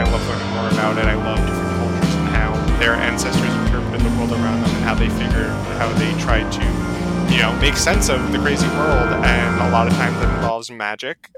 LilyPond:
<<
  \new Staff \with { instrumentName = "Tonewheel organ" } { \time 4/4 \key g \minor \tempo 4 = 91 r8 f'16 <e' f'>4 g'4 g'4~ g'16~ | g'16 <e' f'>8 g'16 c''8 r4 c''16 bes'16 g'16 f'16 d'16 c'16 | bes8 r4 c'8 d'16 f'8 g'16 bes'8 <bes g'>8~ | <bes g'>8 r8 <fis' g'>2 f'16 d'16 c'8 | }
  \new Staff \with { instrumentName = "Tonewheel organ" } { \time 4/4 \key g \minor <g a f'>1 | <bes d' ees'>4. r2 r8 | r8 <a bes f'>8 r2. | <a bes f'>1 | }
  \new Staff \with { instrumentName = "Overdriven electric guitar" } { \clef bass \time 4/4 \key g \minor <g, d>8 <g, d>8 <g, e>8 <g, e>8 <g, f>8 <g, f>8 <g, e>8 <g, e>8 | <c g>8 <c g>8 <c a>8 <c a>8 <c bes>8 <c bes>8 <c a>8 <c a>8 | <g, d>8 <g, d>8 <g, e>8 <g, e>8 <g, f>8 <g, f>8 <g, e>8 <g, e>8 | <g, d>8 <g, d>8 <g, e>8 <g, e>8 <g, f>8 <g, f>8 <g, e>8 <g, e>8 | }
  \new Staff \with { instrumentName = "Fingered electric bass" } { \clef bass \time 4/4 \key g \minor g,4 a,4 f,4 d,4 | c,4 a,,4 g,,4 f,,4 | g,,4 a,,4 bes,,4 c,4 | d,4 ees,4 f,4 g,4 | }
  \new DrumStaff \with { instrumentName = "Drums" } \drummode { \time 4/4 <cymc bd>4 <hho sn>8 bd8 <hho bd>4 <hho sn>8 bd16 sn16 | <hho bd>8. sn16 <hho sn>8 bd8 <hho bd>4 <hho sn>8 bd16 sn16 | <hho bd>8. sn16 <hho sn>8 bd8 <hho bd>4 <hho sn>8 bd8 | <hho bd>8. sn16 <hho sn>8 bd8 <hho bd>4 <hho sn>8 bd16 sn16 | }
>>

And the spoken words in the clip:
I love learning more about it. I love different cultures and how their ancestors interpreted the world around them and how they figured how they tried to, you know, make sense of the crazy world. And a lot of times that involves magic.